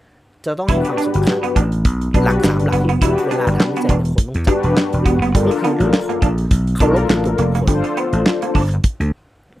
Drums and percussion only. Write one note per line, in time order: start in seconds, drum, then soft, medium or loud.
0.68 kick loud
0.68 closed hi-hat medium
0.85 closed hi-hat soft
0.98 closed hi-hat medium
1.14 closed hi-hat soft
1.27 snare loud
1.27 clap medium
1.43 closed hi-hat soft
1.56 kick medium
1.56 closed hi-hat medium
1.72 closed hi-hat soft
1.85 kick loud
1.85 closed hi-hat medium
2.01 closed hi-hat soft
2.14 kick medium
2.14 closed hi-hat medium
2.30 closed hi-hat soft
2.44 snare loud
2.44 clap medium
2.59 closed hi-hat soft
2.72 closed hi-hat medium
2.89 closed hi-hat soft
3.02 kick loud
3.02 closed hi-hat loud
3.18 closed hi-hat soft
3.31 closed hi-hat medium
3.47 closed hi-hat soft
3.60 snare loud
3.60 clap medium
3.76 closed hi-hat soft
3.89 kick medium
3.89 closed hi-hat medium
4.05 closed hi-hat soft
4.18 kick loud
4.18 closed hi-hat medium
4.34 closed hi-hat soft
4.47 kick medium
4.47 closed hi-hat medium
4.63 closed hi-hat soft
4.77 snare loud
4.77 clap medium
4.93 closed hi-hat soft
5.06 kick medium
5.06 closed hi-hat medium
5.22 closed hi-hat soft
5.35 kick loud
5.35 closed hi-hat loud
5.51 closed hi-hat soft
5.64 closed hi-hat medium
5.80 closed hi-hat soft
5.93 snare loud
5.93 clap medium
6.10 closed hi-hat soft
6.22 kick medium
6.22 closed hi-hat medium
6.38 closed hi-hat soft
6.51 kick loud
6.51 closed hi-hat medium
6.67 closed hi-hat soft
6.80 kick medium
6.80 closed hi-hat medium
6.96 closed hi-hat soft
7.10 snare loud
7.10 clap loud
7.25 closed hi-hat soft
7.38 closed hi-hat medium
7.55 closed hi-hat soft
7.67 kick loud
7.67 closed hi-hat loud
7.84 closed hi-hat soft
7.97 closed hi-hat medium
8.13 closed hi-hat soft
8.26 snare loud
8.26 clap medium
8.42 closed hi-hat soft
8.55 kick medium
8.55 open hi-hat medium
8.71 closed hi-hat soft
8.84 kick loud
8.84 closed hi-hat medium
9.01 closed hi-hat soft